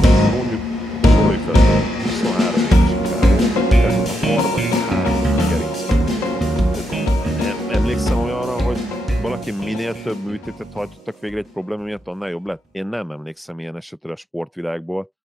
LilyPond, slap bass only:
\new Staff \with { instrumentName = "Slap bass" } { \clef bass \time 4/4 \key ees \dorian \tempo 4 = 89 aes,,8 r4 aes,,8 r16 aes,,8 r4 r16 | ees,16 r8 ges,16 r8 bes,8 r16 ees16 r16 bes,16 r16 ges,16 c,16 des,16 | ees,16 r8 ees,16 r8 ees,8 r16 ees16 r16 ees,16 r8 ees,16 des,16 | ees,16 r8 ges,16 r8 bes,8 r16 ees16 r16 bes,16 r16 ges,16 f,,16 ges,,16 |
aes,,16 r8 aes,,16 r8 aes,,8 r16 aes,16 r16 aes,,16 r8 aes,,16 ges,,16 | }